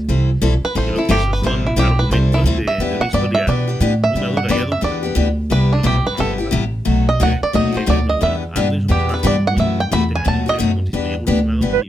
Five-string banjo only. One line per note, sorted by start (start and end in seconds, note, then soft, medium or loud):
0.65 0.77 B4 medium
0.78 0.97 C5 medium
0.98 1.10 E4 medium
1.11 1.31 G4 medium
1.33 1.45 B4 medium
1.47 1.65 C5 medium
1.66 1.78 E4 medium
1.79 1.99 G4 medium
1.99 2.11 B4 medium
2.12 2.32 C5 medium
2.34 2.42 E4 medium
2.67 2.98 E5 medium
3.01 3.13 F#5 loud
3.14 3.34 D5 medium
3.35 3.47 E5 loud
3.49 3.68 D5 medium
4.04 4.34 E5 medium
4.37 4.49 F#5 loud
4.51 4.70 D5 medium
4.72 4.84 E5 medium
4.84 4.96 D5 medium
5.52 5.72 B4 medium
5.73 5.85 D4 medium
5.86 6.06 G4 medium
6.07 6.19 B4 medium
6.20 6.32 A4 medium
7.09 7.21 D#5 loud
7.23 7.42 F#5 medium
7.43 7.55 D5 medium
7.55 7.75 D#5 medium
7.77 7.89 C5 medium
7.90 8.09 D5 medium
8.09 8.22 D#5 medium
8.23 8.35 E5 medium
8.91 9.11 G4 medium
9.14 9.25 B4 medium
9.27 9.46 D5 medium
9.47 9.59 F#5 loud
9.60 9.79 E5 medium
9.80 9.92 G5 medium
9.93 10.13 B5 loud
10.15 10.27 G#5 medium
10.28 10.47 A5 medium
10.49 10.56 D#5 loud